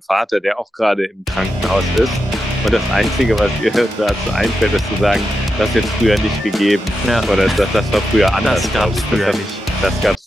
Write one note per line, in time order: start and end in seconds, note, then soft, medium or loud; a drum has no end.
1.27 1.44 B0 loud
1.27 1.43 B1 loud
1.27 kick loud
1.27 ride loud
1.45 1.62 B0 medium
1.45 1.59 B1 medium
1.45 ride medium
1.62 1.96 F1 loud
1.62 1.97 F2 loud
1.62 snare loud
1.62 ride loud
1.81 ride medium
1.97 2.14 B0 medium
1.97 2.14 B1 loud
1.97 kick loud
1.97 ride loud
2.15 2.31 B0 medium
2.15 2.29 B1 medium
2.15 ride medium
2.32 2.66 C1 loud
2.32 2.67 C2 loud
2.32 snare loud
2.32 ride loud
2.50 ride medium
2.67 3.01 B0 loud
2.67 3.02 B1 loud
2.67 kick loud
2.67 ride medium
2.85 ride medium
3.03 3.20 C1 loud
3.03 3.20 C2 loud
3.03 snare loud
3.03 ride loud
3.20 3.38 B0 medium
3.20 3.34 B1 medium
3.20 ride medium
3.38 3.54 D1 loud
3.38 3.55 D2 loud
3.38 kick loud
3.38 ride medium
3.56 ride medium
3.73 snare loud
3.73 ride medium
3.91 ride medium
4.08 4.25 B0 medium
4.08 4.25 B1 loud
4.08 kick loud
4.08 crash loud
4.26 4.44 B0 medium
4.26 4.40 B1 medium
4.26 ride medium
4.43 4.77 F1 medium
4.43 4.78 F2 loud
4.43 snare loud
4.43 ride loud
4.62 ride medium
4.78 4.95 B0 medium
4.78 4.95 B1 loud
4.78 kick loud
4.78 ride loud
4.96 5.13 B0 medium
4.96 5.10 B1 medium
4.96 ride medium
5.12 5.46 C1 loud
5.12 5.47 C2 loud
5.12 snare loud
5.12 ride loud
5.31 ride medium
5.48 5.81 B0 loud
5.48 5.82 B1 loud
5.48 kick loud
5.48 ride loud
5.66 ride medium
5.82 5.99 C1 loud
5.82 5.99 C2 loud
5.82 snare loud
5.82 ride loud
6.00 6.17 B0 medium
6.00 6.14 B1 medium
6.00 ride medium
6.17 6.34 D1 medium
6.17 6.35 D2 loud
6.17 kick loud
6.17 ride loud
6.35 ride medium
6.53 snare loud
6.53 ride medium
6.70 ride medium
6.87 7.04 B0 loud
6.87 7.04 B1 loud
6.87 kick loud
6.87 crash loud
7.05 7.22 B0 medium
7.05 7.19 B1 medium
7.05 ride medium
7.22 7.56 F1 loud
7.22 7.56 F2 loud
7.22 snare loud
7.22 ride medium
7.41 ride medium
7.57 7.74 B0 medium
7.57 7.73 B1 loud
7.57 kick loud
7.57 ride loud
7.74 7.92 B0 medium
7.74 7.89 B1 medium
7.74 ride medium
7.92 8.26 C1 loud
7.92 8.27 C2 loud
7.92 snare loud
7.92 ride loud
8.11 ride medium
8.27 8.61 B0 loud
8.27 8.62 B1 loud
8.27 kick loud
8.27 ride loud
8.46 ride medium
8.62 8.80 C1 medium
8.62 8.79 C2 loud
8.62 snare loud
8.62 ride loud
8.80 8.98 B0 medium
8.80 8.94 B1 medium
8.80 ride medium
8.97 9.14 D1 loud
8.97 9.14 D2 loud
8.97 kick loud
8.97 ride loud
9.16 ride medium
9.32 snare loud
9.32 ride loud
9.49 ride medium
9.67 9.84 B0 loud
9.67 9.83 B1 loud
9.67 kick loud
9.67 crash loud
9.84 10.02 B0 medium
9.84 9.99 B1 medium
9.84 ride medium
10.02 10.15 F1 loud
10.02 10.15 F2 loud
10.02 snare loud
10.02 ride loud